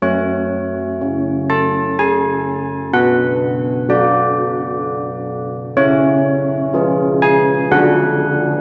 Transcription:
\new Staff \with { instrumentName = "Church bells" } { \time 3/4 \key b \dorian \tempo 4 = 63 << { cis''4. a''8 gis''4 | fis''4 d''2 | cis''4. gis''8 fis''4 | } \\ { fis4 cis'2 | b4 fis'2 | cis'4 <eis' gis'>4 <d' fis' b'>4 | } >> }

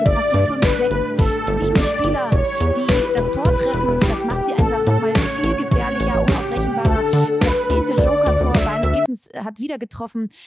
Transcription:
<<
  \new Staff \with { instrumentName = "Analog polysynth" } { \time 4/4 \key d \major \tempo 4 = 106 d''4 b'4 a'4 d''4 | cis''4 b'4 b'4 g'4 | a'8 a'8 cis''4 cis''4 g'4 | a'4 b'4 d''4 e''4 | }
  \new Staff \with { instrumentName = "String machine" } { \time 4/4 \key d \major <a d' g'>1 | <e e' b'>1 | <a cis' fis''>1 | <d d' a'>1 | }
  \new Staff \with { instrumentName = "Analog synth bass" } { \clef bass \time 4/4 \key d \major g,,16 r16 g,16 r16 g,,16 r16 g,,16 r16 g,,16 r16 g,,16 g,,16 g,,16 r16 g,,16 r16 | e,,16 r16 e,16 r16 e,,16 r16 e,,16 r16 e,,16 r16 e,,16 e,,16 e,,16 r16 e,,16 r16 | a,,16 r16 a,16 r16 a,,16 r16 a,,16 r16 a,,16 r16 a,,16 a,,16 a,,16 r16 a,,16 r16 | d,16 r16 d16 r16 d,16 r16 d,16 r16 d,16 r16 d,16 d,16 d,16 r16 d,16 r16 | }
  \new DrumStaff \with { instrumentName = "Drums" } \drummode { \time 4/4 <hh bd>8 hh8 <hh bd sn>8 hh8 <hh bd>8 hh8 <hh bd sn>8 hh8 | <hh bd>8 hh8 <hh bd sn>8 hh8 <hh bd>8 hh8 <hh bd sn>8 hh8 | <hh bd>8 hh8 <hh bd sn>8 hh8 <hh bd>8 hh8 <hh bd sn>8 hh8 | <hh bd>8 hh8 <hh bd sn>8 hh8 <hh bd>8 hh8 <hh bd sn>8 hh8 | }
>>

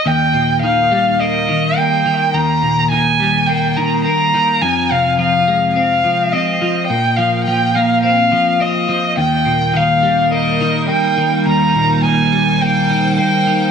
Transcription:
<<
  \new Staff \with { instrumentName = "Violin" } { \time 4/4 \key ees \major \tempo 4 = 105 g''4 f''4 ees''4 g''4 | bes''4 aes''4 g''8 bes''8 bes''4 | aes''8 f''8 f''4 f''4 ees''4 | g''8 f''8 g''8 f''8 f''4 ees''4 |
g''4 f''4 ees''4 g''4 | bes''4 aes''4 g''4 g''4 | }
  \new Staff \with { instrumentName = "Ambient pad" } { \time 4/4 \key ees \major << { r1 | r1 | r1 | r1 |
bes'1 | c''1 | } \\ { r1 | r1 | r1 | r1 |
<g ees'>1~ | <g ees'>1 | } >> }
  \new Staff \with { instrumentName = "Clean electric guitar" } { \clef bass \time 4/4 \key ees \major ees,8 bes,8 ees8 g8 bes8 ees8 bes8 ees8 | ees,8 bes,8 ees8 g8 bes8 ees8 bes8 ees8 | f,8 c8 f8 aes8 c'8 f8 c'8 f8 | bes,8 f8 f8 bes8 c'8 f8 c'8 f8 |
ees,8 bes,8 ees8 g8 bes8 ees8 bes8 ees8 | ees,8 bes,8 ees8 g8 bes8 ees8 bes8 ees8 | }
>>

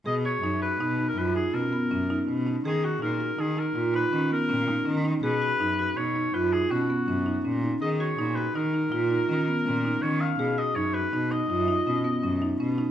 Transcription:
<<
  \new Staff \with { instrumentName = "Oboe" } { \time 7/4 \key b \lydian \tempo 4 = 163 dis''8 cis''4 b'4~ b'16 ais'16 b'8 gis'8 ais'2 r4 | gis'8 fis'8 ais'4 gis'8 ais'4 b'4 ais'2 r8 | b'2 cis''4 b'8 gis'8 fis'2 r4 | dis''8 cis''4 b'8 ais'1 cis''8 eis''8~ |
eis''8 dis''8 cis''8 b'4 dis''2.~ dis''16 r4 r16 | }
  \new Staff \with { instrumentName = "Marimba" } { \time 7/4 \key b \lydian gis'8 fis'8 dis'8 fis'8 dis'8 dis'8 eis'8 dis'8 cis'8 b8 cis'8 dis'8 cis'8 dis'8 | gis'8 fis'8 dis'8 fis'8 dis'8 dis'8 eis'8 dis'8 cis'8 b8 cis'8 dis'8 cis'8 dis'8 | gis'8 fis'8 dis'8 fis'8 dis'8 dis'8 eis'8 dis'8 cis'8 b8 cis'8 dis'8 cis'8 dis'8 | gis'8 fis'8 dis'8 fis'8 dis'8 dis'8 eis'8 dis'8 cis'8 b8 cis'8 dis'8 cis'8 dis'8 |
gis'8 fis'8 dis'8 fis'8 dis'8 dis'8 eis'8 dis'8 cis'8 b8 cis'8 dis'8 cis'8 dis'8 | }
  \new Staff \with { instrumentName = "Cello" } { \clef bass \time 7/4 \key b \lydian b,4 fis,4 b,4 fis,4 b,8 r8 fis,4 b,4 | dis4 ais,4 dis4 ais,4 dis8 r8 ais,4 dis4 | b,4 fis,4 b,4 fis,4 b,8 r8 fis,4 ais,4 | dis4 ais,4 dis4 ais,4 dis8 r8 ais,4 dis4 |
b,4 fis,4 b,4 fis,4 b,8 r8 fis,4 b,4 | }
>>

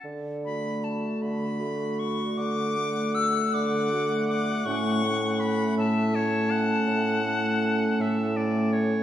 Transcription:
<<
  \new Staff \with { instrumentName = "Flute" } { \time 12/8 \key d \major \tempo 4. = 53 r8 b''8 a''8 b''4 cis'''8 d'''4 e'''8 d'''4 d'''8 | cis'''4 b''8 a''1 r8 | }
  \new Staff \with { instrumentName = "Oboe" } { \time 12/8 \key d \major r2. fis''2.~ | fis''4. e''8 cis''8 fis''2 e''8 d''8 cis''8 | }
  \new Staff \with { instrumentName = "Clarinet" } { \time 12/8 \key d \major r8 fis'4. fis'4. fis'4. fis'4 | cis'8 cis'4. cis'4. cis'4. cis'4 | }
  \new Staff \with { instrumentName = "French horn" } { \time 12/8 \key d \major r8 a4. a4. a4. a4 | a8 a4. a4. a4. a4 | }
  \new Staff \with { instrumentName = "Bassoon" } { \clef bass \time 12/8 \key d \major d4. d4. d4. d4. | a,4. a,4. a,4. a,4. | }
>>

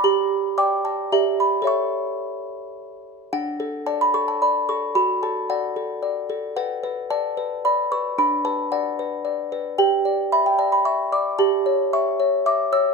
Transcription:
\new Staff \with { instrumentName = "Music box" } { \time 3/4 \key d \major \tempo 4 = 112 << { bes''4 d'''8 a''8 bes''8 b''8 | cis'''2~ cis'''8 r8 | fis''4 a''16 b''16 cis'''16 a''16 b''8 cis'''8 | b''8 a''8 fis''2 |
fis''4 a''4 b''8 cis'''8 | b''8 a''8 fis''2 | g''4 b''16 g''16 a''16 b''16 cis'''8 d'''8 | a''4 cis'''4 d'''8 e'''8 | } \\ { g'4 <d'' g''>4 <g' d'' e''>4 | <a' cis'' e''>2. | d'8 a'8 d''8 a'8 d''8 a'8 | fis'8 a'8 d''8 a'8 d''8 a'8 |
b'8 b'8 d''8 b'8 d''8 b'8 | d'8 b'8 d''8 b'8 d''8 b'8 | g'8 d''8 e''8 d''8 e''8 d''8 | g'8 cis''8 e''8 cis''8 e''8 cis''8 | } >> }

